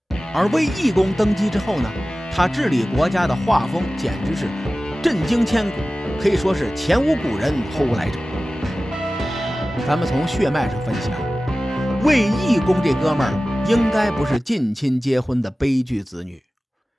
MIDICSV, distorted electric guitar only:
0, 0, Header, 1, 2, 480
1, 0, Start_track
1, 0, Key_signature, 1, "minor"
1, 0, Tempo, 568182
1, 83, Time_signature, 4, 2, 24, 8
1, 12136, End_track
2, 0, Start_track
2, 0, Title_t, "Distorted electric guitar"
2, 0, Program_c, 0, 30
2, 94, Note_on_c, 0, 40, 57
2, 335, Note_on_c, 0, 47, 57
2, 574, Note_on_c, 0, 52, 57
2, 809, Note_on_c, 0, 59, 56
2, 1049, Note_on_c, 0, 64, 59
2, 1274, Note_off_c, 0, 59, 0
2, 1284, Note_on_c, 0, 59, 54
2, 1290, Note_off_c, 0, 40, 0
2, 1520, Note_off_c, 0, 52, 0
2, 1531, Note_off_c, 0, 47, 0
2, 1531, Note_on_c, 0, 52, 65
2, 1758, Note_off_c, 0, 64, 0
2, 1768, Note_on_c, 0, 64, 52
2, 2006, Note_off_c, 0, 59, 0
2, 2007, Note_off_c, 0, 64, 0
2, 2009, Note_off_c, 0, 52, 0
2, 2011, Note_on_c, 0, 48, 66
2, 2238, Note_on_c, 0, 55, 57
2, 2473, Note_off_c, 0, 55, 0
2, 2484, Note_on_c, 0, 55, 55
2, 2739, Note_on_c, 0, 60, 55
2, 2980, Note_on_c, 0, 62, 57
2, 3187, Note_off_c, 0, 60, 0
2, 3197, Note_on_c, 0, 60, 51
2, 3210, Note_off_c, 0, 48, 0
2, 3441, Note_off_c, 0, 55, 0
2, 3452, Note_on_c, 0, 55, 58
2, 3687, Note_off_c, 0, 62, 0
2, 3697, Note_on_c, 0, 62, 58
2, 3923, Note_off_c, 0, 60, 0
2, 3930, Note_off_c, 0, 55, 0
2, 3933, Note_off_c, 0, 62, 0
2, 3943, Note_on_c, 0, 50, 66
2, 4176, Note_on_c, 0, 57, 64
2, 4401, Note_off_c, 0, 50, 0
2, 4411, Note_on_c, 0, 50, 61
2, 4627, Note_off_c, 0, 57, 0
2, 4638, Note_on_c, 0, 57, 53
2, 4873, Note_on_c, 0, 62, 58
2, 5109, Note_off_c, 0, 57, 0
2, 5119, Note_on_c, 0, 57, 58
2, 5349, Note_off_c, 0, 50, 0
2, 5359, Note_on_c, 0, 50, 60
2, 5594, Note_off_c, 0, 62, 0
2, 5605, Note_on_c, 0, 62, 59
2, 5836, Note_off_c, 0, 50, 0
2, 5840, Note_on_c, 0, 51, 62
2, 5844, Note_off_c, 0, 57, 0
2, 5847, Note_off_c, 0, 62, 0
2, 6070, Note_on_c, 0, 59, 61
2, 6307, Note_off_c, 0, 51, 0
2, 6317, Note_on_c, 0, 51, 60
2, 6546, Note_off_c, 0, 59, 0
2, 6556, Note_on_c, 0, 59, 60
2, 6805, Note_on_c, 0, 63, 54
2, 7040, Note_off_c, 0, 59, 0
2, 7051, Note_on_c, 0, 59, 57
2, 7272, Note_off_c, 0, 51, 0
2, 7283, Note_on_c, 0, 51, 66
2, 7517, Note_off_c, 0, 63, 0
2, 7527, Note_on_c, 0, 63, 59
2, 7762, Note_on_c, 0, 40, 92
2, 7766, Note_off_c, 0, 51, 0
2, 7768, Note_off_c, 0, 63, 0
2, 7768, Note_on_c, 0, 47, 84
2, 7769, Note_on_c, 0, 52, 94
2, 7770, Note_off_c, 0, 59, 0
2, 7988, Note_off_c, 0, 40, 0
2, 7994, Note_off_c, 0, 47, 0
2, 7995, Note_off_c, 0, 52, 0
2, 7998, Note_on_c, 0, 40, 60
2, 8004, Note_on_c, 0, 47, 65
2, 8220, Note_off_c, 0, 40, 0
2, 8223, Note_off_c, 0, 47, 0
2, 8255, Note_on_c, 0, 40, 67
2, 8261, Note_on_c, 0, 47, 75
2, 8468, Note_off_c, 0, 40, 0
2, 8471, Note_off_c, 0, 47, 0
2, 8488, Note_on_c, 0, 40, 76
2, 8490, Note_on_c, 0, 47, 74
2, 8490, Note_on_c, 0, 52, 72
2, 8714, Note_off_c, 0, 40, 0
2, 8715, Note_off_c, 0, 47, 0
2, 8715, Note_off_c, 0, 52, 0
2, 8724, Note_on_c, 0, 40, 59
2, 8727, Note_on_c, 0, 47, 61
2, 8942, Note_off_c, 0, 40, 0
2, 8944, Note_off_c, 0, 47, 0
2, 8970, Note_on_c, 0, 40, 61
2, 8976, Note_on_c, 0, 47, 70
2, 9185, Note_off_c, 0, 40, 0
2, 9188, Note_off_c, 0, 47, 0
2, 9213, Note_on_c, 0, 47, 78
2, 9215, Note_on_c, 0, 40, 78
2, 9221, Note_on_c, 0, 52, 94
2, 9436, Note_off_c, 0, 47, 0
2, 9437, Note_off_c, 0, 40, 0
2, 9440, Note_off_c, 0, 52, 0
2, 9451, Note_on_c, 0, 40, 59
2, 9453, Note_on_c, 0, 47, 68
2, 9665, Note_off_c, 0, 40, 0
2, 9667, Note_off_c, 0, 47, 0
2, 9704, Note_on_c, 0, 48, 79
2, 9706, Note_on_c, 0, 55, 87
2, 9714, Note_on_c, 0, 60, 86
2, 9922, Note_off_c, 0, 48, 0
2, 9922, Note_off_c, 0, 55, 0
2, 9926, Note_off_c, 0, 60, 0
2, 9940, Note_on_c, 0, 48, 64
2, 9944, Note_on_c, 0, 55, 70
2, 10150, Note_off_c, 0, 48, 0
2, 10152, Note_off_c, 0, 55, 0
2, 10172, Note_on_c, 0, 48, 75
2, 10173, Note_on_c, 0, 55, 73
2, 10386, Note_off_c, 0, 48, 0
2, 10386, Note_off_c, 0, 55, 0
2, 10418, Note_on_c, 0, 55, 59
2, 10419, Note_on_c, 0, 48, 55
2, 10629, Note_off_c, 0, 48, 0
2, 10629, Note_off_c, 0, 55, 0
2, 10658, Note_on_c, 0, 48, 64
2, 10663, Note_on_c, 0, 55, 63
2, 10869, Note_off_c, 0, 48, 0
2, 10871, Note_off_c, 0, 55, 0
2, 10894, Note_on_c, 0, 48, 85
2, 10894, Note_on_c, 0, 55, 83
2, 10904, Note_on_c, 0, 60, 91
2, 11116, Note_off_c, 0, 48, 0
2, 11116, Note_off_c, 0, 55, 0
2, 11121, Note_off_c, 0, 60, 0
2, 11137, Note_on_c, 0, 48, 64
2, 11138, Note_on_c, 0, 55, 72
2, 11348, Note_off_c, 0, 48, 0
2, 11349, Note_off_c, 0, 55, 0
2, 11378, Note_on_c, 0, 48, 62
2, 11379, Note_on_c, 0, 55, 68
2, 11589, Note_off_c, 0, 48, 0
2, 11589, Note_off_c, 0, 55, 0
2, 11608, Note_on_c, 0, 50, 85
2, 11615, Note_on_c, 0, 62, 99
2, 11617, Note_on_c, 0, 57, 88
2, 11833, Note_off_c, 0, 50, 0
2, 11837, Note_off_c, 0, 62, 0
2, 11838, Note_off_c, 0, 57, 0
2, 11854, Note_on_c, 0, 50, 72
2, 11860, Note_on_c, 0, 57, 71
2, 12067, Note_off_c, 0, 50, 0
2, 12069, Note_off_c, 0, 57, 0
2, 12085, Note_on_c, 0, 50, 62
2, 12088, Note_on_c, 0, 57, 81
2, 12136, Note_off_c, 0, 50, 0
2, 12136, Note_off_c, 0, 57, 0
2, 12136, End_track
0, 0, End_of_file